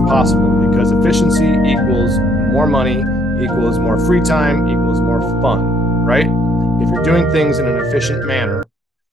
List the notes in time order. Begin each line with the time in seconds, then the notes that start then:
0.10 G1 G2 G3 A#3 D#4 A#4
1.35 D#5
1.77 F1 F2 G#3 C4 C5
3.06 C5
3.49 A#1 A#2 F3 A#3 D#4 A#4
5.23 A#1 A#2 F3 A#3 D4
6.96 D#2 D#3 G4 A#4 D#5
7.38 C3
7.81 A#2 D5
8.03 C5
8.23 G2 A#4